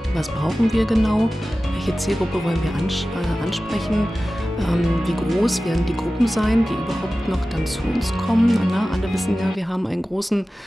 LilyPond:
<<
  \new Staff \with { instrumentName = "Clean electric guitar" } { \time 7/8 \key fis \major \tempo 4 = 132 b'16 dis''16 cis''16 gis'8 b'16 cis''8 b'16 gis'16 b'8 dis''16 cis''16 | cis''8 dis''16 ais'8 cis''16 gis'16 fis'8 gis'16 ais'8 gis'16 ais'16 | a'8 cis''16 cis''8 dis''16 cis''16 e''8 cis''16 a'8 b'16 fis'16 | cis''8 dis''16 ais'8 b'16 gis'16 fis'8 gis'16 ais'8 gis'16 ais'16 |
gis'8 cis''16 cis''8 dis''16 cis''16 eis''8 cis''16 ais'8 b'16 gis'16 | cis''8 dis''16 ais'8 cis''16 gis'16 fis'8 gis'16 ais'8 gis'16 ais'16 | }
  \new Staff \with { instrumentName = "Overdriven electric guitar" } { \time 7/8 \key fis \major r2. r8 | <fis, cis fis ais cis'>8 <fis ais cis'>8 <cis fis ais cis'>8 <fis ais cis'>4. <fis, cis fis ais cis'>8 | <a, e a cis' e'>8 <a cis' e'>8 <e a cis' e'>8 <a cis' e'>4. <a, e a cis' e'>8 | <b, dis fis b dis'>8 <fis b dis'>8 <dis fis b dis'>8 <fis b dis'>4. <b, dis fis b dis'>8 |
<cis gis b eis'>8 <gis b eis'>8 <cis gis b eis'>8 <gis b eis'>4. <cis gis b eis'>8 | <fis ais cis' fis'>8 <ais cis' fis'>8 <fis ais cis' fis'>8 <ais cis' fis'>4. <fis ais cis' fis'>8 | }
  \new Staff \with { instrumentName = "Clean electric guitar" } { \time 7/8 \key fis \major << { <cis' fis'>8 cis'8 fis'16 gis'16 b2 | dis'4 ais'4 ais4 cis'16 dis'16 | cis'16 e'8. fis'2~ fis'8 | <fis dis' fis' gis'>4 gis'4 dis'4 fis'8 |
<gis cis' eis' b'>4 b'2~ b'8 | <fis ais dis' ais'>4 ais'2~ ais'8 | } \\ { <cis fis>2 cis8 dis8 eis8 | fis,4. fis4 cis4 | a,4. a8 fis,8 gis,8 a,8 | b,4. fis4 fis4 |
cis4. gis8 cis8 dis8 eis8 | fis,4. fis4 fis,8 gis,8 | } >> }
  \new Staff \with { instrumentName = "Fingered electric bass" } { \clef bass \time 7/8 \key fis \major cis,8 gis,,4 gis,,8 gis,,4. | fis,,2 fis,,4. | a,,4 fis,,8 a,,8 a,,8 a,8 a,,8 | b,,2 b,,4. |
cis,4 b,,8 cis,8 cis,8 cis8 eis,8 | fis,2 fis,4. | }
  \new DrumStaff \with { instrumentName = "Drums" } \drummode { \time 7/8 <hh bd>8 hh8 <hh sn>8 <hh bd>8 <hh bd>8 hh16 sn16 sn16 bd16 | <hh bd>8 hh8 <hh sn>8 hh8 <hh bd sn>8 hh8 hh8 | <hh bd>8 hh8 <hh sn>8 <hh bd>8 <hh bd sn>8 <hh bd sn>8 <hh bd>8 | <hh bd>8 hh8 <hh sn>8 hh8 <hh bd sn>8 hh8 hh8 |
<hh bd>8 hh8 <hh sn>8 <hh bd>8 <hh bd>8 <hh bd>8 <hh bd>8 | <hh bd>8 <hh sn>8 <hh sn>8 hh8 <hh bd>8 <hh sn>8 hh8 | }
>>